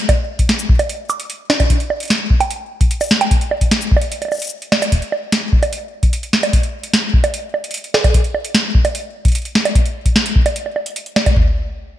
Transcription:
0.09 kick loud
0.09 closed hi-hat medium
0.09 high bongo medium
0.39 kick medium
0.39 closed hi-hat medium
0.49 snare loud
0.49 closed hi-hat medium
0.59 shaker medium
0.69 kick loud
0.79 closed hi-hat medium
0.79 high bongo medium
0.89 closed hi-hat medium
1.10 high bongo medium
1.10 shaker medium
1.20 closed hi-hat medium
1.30 closed hi-hat medium
1.50 snare loud
1.50 closed hi-hat soft
1.50 high bongo medium
1.60 kick loud
1.60 closed hi-hat medium
1.60 high bongo medium
1.70 kick loud
1.70 closed hi-hat medium
1.80 closed hi-hat soft
1.90 high bongo medium
2.00 closed hi-hat soft
2.03 closed hi-hat soft
2.05 closed hi-hat soft
2.08 snare loud
2.08 closed hi-hat soft
2.10 closed hi-hat medium
2.13 closed hi-hat soft
2.30 kick loud
2.40 closed hi-hat medium
2.40 high bongo medium
2.51 closed hi-hat medium
2.81 kick loud
2.81 closed hi-hat medium
2.91 closed hi-hat medium
3.01 closed hi-hat soft
3.01 high bongo medium
3.01 shaker medium
3.03 shaker medium
3.06 shaker soft
3.08 snare loud
3.08 shaker soft
3.21 closed hi-hat medium
3.21 high bongo medium
3.31 kick loud
3.31 closed hi-hat medium
3.41 closed hi-hat soft
3.51 high bongo medium
3.61 kick medium
3.61 closed hi-hat medium
3.71 snare loud
3.71 closed hi-hat medium
3.81 shaker medium
3.92 kick loud
3.97 high bongo medium
4.01 closed hi-hat medium
4.12 closed hi-hat medium
4.22 closed hi-hat soft
4.22 high bongo soft
4.25 high bongo soft
4.28 high bongo soft
4.32 high bongo medium
4.32 shaker soft
4.34 high bongo soft
4.34 shaker soft
4.37 high bongo soft
4.37 shaker soft
4.39 closed hi-hat medium
4.39 shaker medium
4.42 shaker medium
4.44 shaker medium
4.47 shaker medium
4.49 shaker medium
4.62 closed hi-hat soft
4.72 snare loud
4.72 high bongo medium
4.82 closed hi-hat medium
4.82 high bongo medium
4.82 shaker medium
4.92 kick loud
4.92 closed hi-hat medium
4.95 kick soft
5.00 kick soft
5.00 closed hi-hat soft
5.12 high bongo medium
5.32 snare loud
5.32 closed hi-hat medium
5.53 kick loud
5.63 closed hi-hat medium
5.63 high bongo medium
5.73 closed hi-hat medium
6.03 kick loud
6.03 closed hi-hat medium
6.13 closed hi-hat medium
6.23 closed hi-hat soft
6.33 snare loud
6.43 closed hi-hat medium
6.43 high bongo medium
6.53 kick loud
6.53 closed hi-hat medium
6.63 closed hi-hat soft
6.83 closed hi-hat medium
6.94 snare loud
6.94 closed hi-hat medium
7.14 kick loud
7.24 closed hi-hat medium
7.24 high bongo medium
7.34 closed hi-hat medium
7.54 high bongo medium
7.64 closed hi-hat medium
7.71 closed hi-hat soft
7.74 closed hi-hat medium
7.77 closed hi-hat soft
7.84 closed hi-hat soft
7.94 snare loud
7.94 high bongo medium
8.04 kick loud
8.04 closed hi-hat medium
8.04 high bongo medium
8.14 kick loud
8.14 closed hi-hat medium
8.24 closed hi-hat soft
8.34 high bongo medium
8.45 closed hi-hat medium
8.55 snare loud
8.55 closed hi-hat medium
8.75 kick loud
8.85 closed hi-hat medium
8.85 high bongo medium
8.95 closed hi-hat medium
9.25 kick loud
9.25 closed hi-hat medium
9.28 closed hi-hat soft
9.32 closed hi-hat soft
9.35 closed hi-hat medium
9.38 closed hi-hat soft
9.42 closed hi-hat soft
9.45 closed hi-hat soft
9.55 snare loud
9.65 closed hi-hat medium
9.65 high bongo medium
9.75 kick loud
9.75 closed hi-hat medium
9.86 closed hi-hat soft
10.06 kick medium
10.06 closed hi-hat medium
10.16 snare loud
10.26 closed hi-hat medium
10.36 kick loud
10.46 closed hi-hat medium
10.46 high bongo medium
10.56 closed hi-hat medium
10.66 high bongo soft
10.76 high bongo soft
10.86 closed hi-hat medium
10.96 closed hi-hat medium
11.06 closed hi-hat soft
11.16 snare loud
11.16 high bongo medium
11.26 kick loud
11.26 closed hi-hat medium
11.26 high bongo medium
11.36 kick loud
11.36 floor tom loud

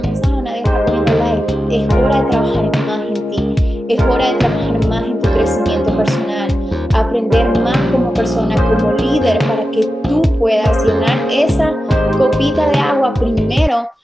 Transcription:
0.00 0.17 G#1 medium
0.00 0.60 G#3 medium
0.00 0.60 D#4 medium
0.00 0.61 G4 medium
0.00 0.61 C5 medium
0.24 kick loud
0.24 closed hi-hat medium
0.64 1.85 G#3 medium
0.64 1.86 D#4 medium
0.64 1.86 G4 medium
0.64 1.87 C5 medium
0.64 kick loud
0.64 closed hi-hat medium
0.87 1.39 D#2 medium
1.07 snare loud
1.07 closed hi-hat medium
1.48 2.22 C#2 medium
1.48 closed hi-hat medium
1.89 3.94 G#3 medium
1.89 3.94 C#4 medium
1.89 3.95 F4 medium
1.89 3.95 A#4 loud
1.89 kick loud
1.89 closed hi-hat medium
2.13 closed hi-hat soft
2.32 2.47 C#2 loud
2.32 closed hi-hat medium
2.54 2.67 G#1 medium
2.74 snare loud
2.74 closed hi-hat medium
3.16 closed hi-hat medium
3.37 3.51 C#2 medium
3.57 kick loud
3.57 closed hi-hat medium
3.98 5.19 G#3 medium
3.98 5.19 C#4 medium
3.98 5.20 F4 medium
3.98 5.20 A#4 medium
3.98 kick loud
3.98 closed hi-hat medium
4.20 muted slap bass stroke soft
4.40 4.55 G#1 medium
4.40 snare loud
4.40 closed hi-hat medium
4.62 4.82 G#1 medium
4.82 4.97 A#1 medium
4.82 kick medium
4.82 closed hi-hat medium
5.23 5.53 D#2 loud
5.23 7.27 G3 medium
5.23 7.28 C#4 medium
5.23 7.28 F4 medium
5.23 7.29 C5 medium
5.23 kick loud
5.23 closed hi-hat medium
5.46 closed hi-hat soft
5.66 5.81 D#2 medium
5.66 closed hi-hat medium
5.88 6.01 A#1 medium
6.08 snare loud
6.08 closed hi-hat medium
6.49 kick medium
6.49 closed hi-hat medium
6.71 6.84 D#2 medium
6.91 kick loud
6.91 closed hi-hat medium
7.30 8.52 G3 medium
7.30 8.52 C#4 medium
7.30 8.53 F4 medium
7.30 8.53 C5 medium
7.30 kick loud
7.30 closed hi-hat medium
7.55 8.06 A#1 medium
7.74 snare loud
7.74 closed hi-hat medium
8.15 8.88 A#1 medium
8.15 closed hi-hat medium
8.55 10.60 A#3 medium
8.55 10.61 C#4 medium
8.55 10.61 G#4 medium
8.55 10.62 C5 medium
8.55 kick loud
8.55 closed hi-hat medium
8.79 closed hi-hat soft
8.98 9.14 A#1 loud
8.98 closed hi-hat medium
9.21 9.34 F2 medium
9.40 snare loud
9.40 closed hi-hat medium
9.82 closed hi-hat medium
10.04 10.17 A#1 medium
10.24 kick loud
10.24 closed hi-hat medium
10.64 11.85 A#3 medium
10.64 11.86 C#4 medium
10.64 11.86 G#4 medium
10.64 11.87 C5 medium
10.64 kick medium
10.64 closed hi-hat medium
10.87 11.01 F2 loud
11.07 snare loud
11.07 closed hi-hat medium
11.49 11.64 C#2 medium
11.49 kick medium
11.49 closed hi-hat medium
11.88 12.19 G#1 loud
11.88 13.68 G#3 medium
11.88 13.68 D#4 medium
11.88 13.68 G4 medium
11.88 13.68 C5 loud
11.88 kick loud
11.88 closed hi-hat medium
12.13 closed hi-hat soft
12.32 12.47 G#1 loud
12.32 closed hi-hat medium
12.54 12.67 D#2 medium
12.74 snare loud
12.74 closed hi-hat medium
13.16 kick medium
13.16 closed hi-hat medium
13.37 13.51 G#1 medium
13.57 kick loud
13.57 closed hi-hat medium

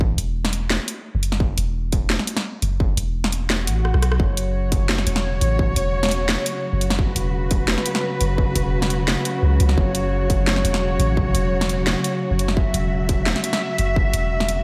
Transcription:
0.00 0.17 A1 medium
0.00 kick loud
0.18 0.79 E1 medium
0.18 closed hi-hat medium
0.45 snare medium
0.53 closed hi-hat medium
0.70 snare loud
0.70 closed hi-hat soft
0.88 closed hi-hat medium
1.15 1.57 F#1 medium
1.23 closed hi-hat medium
1.32 snare medium
1.40 kick loud
1.58 2.18 E1 loud
1.58 closed hi-hat medium
1.92 kick loud
1.92 closed hi-hat medium
2.10 snare loud
2.19 snare medium
2.27 closed hi-hat medium
2.37 snare medium
2.62 2.96 F#1 medium
2.62 closed hi-hat medium
2.80 kick loud
2.97 3.69 E1 medium
2.97 closed hi-hat medium
3.24 snare medium
3.32 closed hi-hat medium
3.50 snare loud
3.50 closed hi-hat soft
3.50 swell medium
3.67 3.93 A1 loud
3.67 closed hi-hat medium
3.85 cross-stick medium
3.94 4.19 B1 medium
3.94 cross-stick medium
4.02 cross-stick medium
4.02 closed hi-hat medium
4.12 cross-stick medium
4.20 5.06 F#1 medium
4.20 14.63 C#3 medium
4.20 14.63 F#3 medium
4.20 14.63 F#4 medium
4.20 6.98 C#5 medium
4.20 kick loud
4.37 closed hi-hat medium
4.72 kick loud
4.72 closed hi-hat medium
4.89 snare loud
4.99 snare medium
5.07 5.41 E1 medium
5.07 closed hi-hat medium
5.16 snare medium
5.41 5.76 A1 medium
5.41 closed hi-hat medium
5.59 kick loud
5.76 6.37 E1 medium
5.76 closed hi-hat medium
6.03 snare medium
6.05 snare medium
6.09 snare soft
6.09 closed hi-hat medium
6.29 snare loud
6.29 closed hi-hat soft
6.46 closed hi-hat medium
6.73 7.15 F#1 medium
6.81 closed hi-hat medium
6.90 snare medium
6.99 9.77 B4 medium
6.99 kick loud
7.16 7.77 E1 medium
7.16 closed hi-hat medium
7.51 kick loud
7.51 closed hi-hat medium
7.68 snare loud
7.78 snare soft
7.86 closed hi-hat medium
7.95 snare medium
8.21 8.55 F#1 medium
8.21 closed hi-hat medium
8.38 kick loud
8.56 9.16 E1 medium
8.56 kick medium
8.56 closed hi-hat medium
8.82 snare medium
8.90 closed hi-hat medium
9.08 snare loud
9.08 closed hi-hat soft
9.25 closed hi-hat medium
9.43 9.59 C#2 medium
9.60 9.76 C#2 medium
9.60 closed hi-hat medium
9.69 snare medium
9.78 10.64 F#1 loud
9.78 12.56 C#5 medium
9.78 kick loud
9.95 closed hi-hat medium
10.30 kick loud
10.30 closed hi-hat medium
10.47 snare loud
10.56 snare soft
10.65 10.99 E1 medium
10.65 closed hi-hat medium
10.74 snare medium
10.99 11.34 A1 medium
10.99 closed hi-hat medium
11.17 kick loud
11.35 11.95 E1 loud
11.35 closed hi-hat medium
11.61 snare medium
11.69 closed hi-hat medium
11.87 snare loud
11.87 closed hi-hat soft
12.04 closed hi-hat medium
12.31 12.73 F#1 medium
12.39 closed hi-hat medium
12.48 snare medium
12.57 14.63 E5 medium
12.57 kick loud
12.74 13.35 E1 medium
12.74 closed hi-hat medium
13.09 kick loud
13.09 closed hi-hat medium
13.26 snare loud
13.36 snare medium
13.44 closed hi-hat medium
13.53 snare medium
13.78 14.13 F#1 medium
13.78 closed hi-hat medium
13.96 kick loud
14.14 14.63 E1 medium
14.14 closed hi-hat medium
14.40 snare medium
14.49 closed hi-hat medium

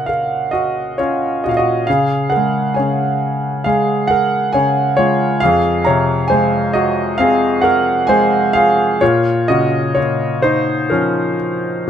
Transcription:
0.00 1.45 A#2 soft
0.00 0.49 C#3 soft
0.00 0.95 C#4 soft
0.00 0.99 F4 soft
0.00 0.53 F#4 soft
0.00 0.09 A#4 soft
0.00 0.98 C#5 medium
0.00 0.51 D#5 medium
0.00 0.06 F5 soft
0.00 1.89 F#5 medium
0.06 0.50 A#4 soft
0.06 0.53 F5 medium
0.51 0.95 F#4 soft
0.51 0.99 D#5 medium
0.98 1.86 C#4 soft
0.98 1.41 F4 soft
0.98 1.45 C#5 medium
1.44 1.88 A#2 soft
1.44 1.51 F#4 medium
1.44 1.51 D#5 medium
1.49 1.56 F5 medium
1.57 1.86 F#4 soft
1.57 1.88 D#5 medium
1.87 2.78 C#3 soft
1.87 2.29 G#4 medium
1.87 2.32 F5 medium
2.30 2.73 A#4 soft
2.30 2.76 F#5 medium
2.37 3.65 G#3 soft
2.74 3.61 C#5 soft
2.74 3.66 G#5 medium
2.79 4.51 C#3 soft
3.64 4.97 G#3 medium
3.64 4.06 G#4 medium
3.64 4.10 F5 medium
4.07 4.51 A#4 medium
4.07 4.54 F#5 medium
4.53 5.39 C#3 soft
4.53 4.95 C#5 medium
4.53 4.94 G#5 medium
4.97 5.40 G#3 soft
4.97 5.39 F4 medium
4.97 5.42 C#5 medium
5.40 5.82 G#4 medium
5.40 5.86 F5 medium
5.45 8.99 F2 medium
5.85 7.60 C3 medium
5.85 6.26 C#5 medium
5.85 6.30 A#5 medium
6.28 8.06 G#3 medium
6.28 6.70 C5 medium
6.28 6.74 G#5 medium
6.73 7.16 F#4 medium
6.73 7.15 D#5 medium
7.18 8.98 C4 medium
7.18 7.61 G#4 medium
7.18 7.64 F5 medium
7.61 8.06 A#4 medium
7.61 8.09 F#5 medium
8.07 8.99 G#3 medium
8.07 8.52 C5 medium
8.07 8.55 G#5 medium
8.53 9.01 F4 soft
8.53 8.98 G#4 medium
8.53 8.97 F5 medium
9.01 9.96 A#2 medium
9.01 9.46 F4 medium
9.01 9.50 C#5 medium
9.48 11.35 C#3 medium
9.48 9.93 F#4 medium
9.48 9.97 D#5 medium
9.95 11.85 A#2 medium
9.95 10.40 F4 soft
9.95 10.39 C#5 medium
10.42 10.88 D#4 medium
10.42 10.92 C5 medium
10.90 11.89 F3 medium
10.90 11.89 C#4 medium
10.90 11.89 A#4 medium

